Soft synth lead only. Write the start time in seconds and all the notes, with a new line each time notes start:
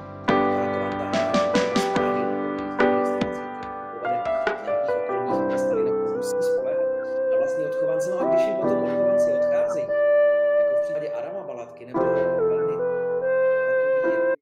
5.31 C5
5.73 A4
6.14 B4
6.57 C5
8.22 E5
8.65 D5
9.89 D5
11.96 C5
12.38 A4
12.79 B4
13.22 C5